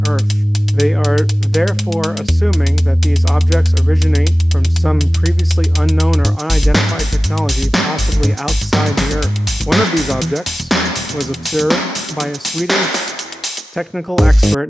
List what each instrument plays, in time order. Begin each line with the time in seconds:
Already playing: analog synth bass G#2
0.05 closed hi-hat
0.19 closed hi-hat
0.30 closed hi-hat
0.55 closed hi-hat
0.68 closed hi-hat
0.80 closed hi-hat
1.05 closed hi-hat
1.18 closed hi-hat
1.29 closed hi-hat
1.43 closed hi-hat
1.54 closed hi-hat
1.68 closed hi-hat
1.79 closed hi-hat
1.92 closed hi-hat
2.04 closed hi-hat
2.17 closed hi-hat
2.29 analog synth bass E2, closed hi-hat
2.53 closed hi-hat
2.67 closed hi-hat
2.78 closed hi-hat
3.03 closed hi-hat
3.16 closed hi-hat
3.27 closed hi-hat
3.41 closed hi-hat
3.52 closed hi-hat
3.66 closed hi-hat
3.77 closed hi-hat
4.02 closed hi-hat
4.15 closed hi-hat
4.27 closed hi-hat
4.40 closed hi-hat
4.51 closed hi-hat
4.65 closed hi-hat
4.76 closed hi-hat
5.01 closed hi-hat
5.14 closed hi-hat
5.26 closed hi-hat
5.39 closed hi-hat
5.51 closed hi-hat
5.64 closed hi-hat
5.75 closed hi-hat
5.89 closed hi-hat
6.00 closed hi-hat
6.13 closed hi-hat
6.25 analog synth bass G#2, closed hi-hat, shaker
6.39 shaker
6.49 analog synth bass G#1, open hi-hat, shaker
6.63 analog synth bass G#1, closed hi-hat, shaker
6.74 analog synth bass G#2, snare, closed hi-hat, shaker
6.89 shaker
6.99 analog synth bass G#1, open hi-hat, shaker
7.12 analog synth bass G#1, closed hi-hat, shaker
7.24 analog synth bass G#2, closed hi-hat, shaker
7.38 closed hi-hat
7.49 analog synth bass G#1, open hi-hat, shaker
7.62 analog synth bass G#1, closed hi-hat, shaker
7.73 analog synth bass G#2, snare, closed hi-hat, shaker
7.98 analog synth bass G#1, open hi-hat, shaker
8.12 analog synth bass G#1, closed hi-hat, shaker
8.23 analog synth bass G#2, closed hi-hat, shaker
8.37 shaker
8.48 analog synth bass G#1, open hi-hat, shaker
8.61 analog synth bass G#1, closed hi-hat, shaker
8.73 analog synth bass G#2, snare, closed hi-hat, shaker
8.86 closed hi-hat, shaker
8.97 analog synth bass G#1, snare, open hi-hat, shaker
9.11 analog synth bass G#1, closed hi-hat, shaker
9.22 analog synth bass G#2, closed hi-hat, shaker
9.36 closed hi-hat
9.47 analog synth bass G#1, open hi-hat, shaker
9.60 analog synth bass G#1, closed hi-hat, shaker
9.72 analog synth bass G#2, snare, closed hi-hat, shaker
9.86 shaker
9.97 analog synth bass G#1, open hi-hat, shaker
10.10 analog synth bass G#1, closed hi-hat, shaker
10.22 analog synth bass E2, closed hi-hat, shaker
10.36 shaker
10.46 analog synth bass E1, open hi-hat, shaker
10.60 analog synth bass E1, closed hi-hat, shaker
10.71 analog synth bass E2, snare, closed hi-hat, shaker
10.85 shaker
10.96 analog synth bass E1, open hi-hat, shaker
11.09 analog synth bass E1, closed hi-hat, shaker
11.21 analog synth bass E2, closed hi-hat, shaker
11.34 closed hi-hat
11.46 analog synth bass E1, open hi-hat, shaker
11.59 analog synth bass E1, closed hi-hat, shaker
11.70 analog synth bass E2, snare, closed hi-hat, shaker
11.95 analog synth bass E1, open hi-hat, shaker
12.09 analog synth bass E1, closed hi-hat, shaker
12.20 analog synth bass E2, closed hi-hat, shaker
12.34 shaker
12.45 analog synth bass E1, open hi-hat, shaker
12.58 analog synth bass E1, closed hi-hat, shaker
12.69 analog synth bass E2, snare, closed hi-hat, shaker
12.83 closed hi-hat, shaker
12.94 analog synth bass E1, snare, open hi-hat, shaker
13.08 analog synth bass E1, closed hi-hat, shaker
13.19 analog synth bass E2, closed hi-hat, shaker
13.32 closed hi-hat
13.44 analog synth bass E1, open hi-hat, shaker
13.57 analog synth bass E1, closed hi-hat, shaker
14.18 analog synth bass G#2, kick, closed hi-hat, crash, shaker
14.32 shaker
14.43 analog synth bass G#1, open hi-hat, shaker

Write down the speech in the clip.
Earth. They are therefore assuming that these objects originate from some previously unknown or unidentified technology, possibly outside the Earth. One of these objects, was observed by a Swedish technical expert